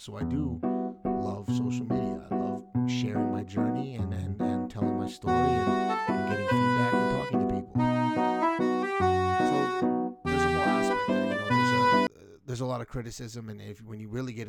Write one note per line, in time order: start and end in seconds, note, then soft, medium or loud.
0.21 0.53 E2 medium
0.63 0.86 G3 soft
0.63 0.86 B3 soft
0.63 0.87 E4 soft
0.63 0.87 F#4 soft
1.05 1.28 G3 soft
1.05 1.28 B3 soft
1.05 1.29 E4 soft
1.05 1.29 F#4 medium
1.48 1.80 B2 soft
1.90 2.13 G3 medium
1.90 2.13 B3 soft
1.90 2.13 E4 soft
1.90 2.13 F#4 medium
2.31 2.54 G3 soft
2.31 2.55 B3 soft
2.31 2.55 E4 soft
2.31 2.54 F#4 medium
2.75 3.06 B2 medium
3.14 3.37 F#3 soft
3.14 3.38 B3 soft
3.14 3.38 D#4 soft
3.14 3.38 F#4 medium
3.57 3.79 F#3 medium
3.57 3.80 B3 soft
3.57 3.80 D#4 soft
3.57 3.80 F#4 soft
3.99 4.31 F#2 medium
4.40 4.63 F#3 soft
4.40 4.63 B3 soft
4.40 4.64 D#4 soft
4.40 4.64 F#4 soft
4.81 5.06 F#3 soft
4.81 5.06 B3 soft
4.81 5.06 D#4 soft
4.81 5.06 F#4 soft
5.26 5.58 E2 medium
5.26 5.93 F#4 medium
5.67 5.90 G3 soft
5.67 5.90 B3 soft
5.67 5.91 E4 soft
5.67 5.91 F#4 medium
5.89 6.10 A4 medium
6.07 6.32 G3 soft
6.07 6.32 B3 soft
6.07 6.32 E4 soft
6.07 6.32 F#4 medium
6.07 6.32 B4 medium
6.29 6.51 C5 medium
6.48 6.83 B2 medium
6.48 7.29 B4 medium
6.92 7.15 G3 soft
6.92 7.15 B3 medium
6.92 7.16 E4 soft
6.92 7.16 F#4 medium
7.33 7.56 G3 soft
7.33 7.57 B3 soft
7.33 7.57 E4 soft
7.33 7.57 F#4 medium
7.75 8.07 B2 medium
7.75 8.43 D#4 medium
8.16 8.39 F#3 soft
8.16 8.39 B3 soft
8.16 8.40 D#4 soft
8.16 8.40 F#4 medium
8.41 8.58 E4 medium
8.59 8.81 F#3 soft
8.59 8.81 B3 soft
8.59 8.82 D#4 soft
8.59 8.82 F#4 medium
8.82 9.01 G4 medium
9.00 9.32 F#2 medium
9.00 9.80 F#4 medium
9.39 9.64 F#3 soft
9.39 9.64 B3 soft
9.39 9.64 D#4 medium
9.39 9.64 F#4 medium
9.82 10.06 F#3 medium
9.82 10.06 B3 medium
9.82 10.06 D#4 medium
9.82 10.06 F#4 medium
10.25 10.57 E2 medium
10.25 10.92 G4 medium
10.65 10.89 G3 medium
10.65 10.89 B3 soft
10.65 10.90 D4 soft
10.65 10.90 E4 medium
10.89 11.10 B4 medium
11.08 11.31 G3 soft
11.08 11.32 B3 soft
11.08 11.32 D4 soft
11.08 11.32 E4 soft
11.08 11.32 C5 medium
11.30 11.49 D5 medium
11.49 11.82 B2 medium
11.49 12.07 B4 loud
11.92 12.07 G3 soft
11.92 12.07 B3 soft
11.92 12.07 D4 soft
11.92 12.07 E4 medium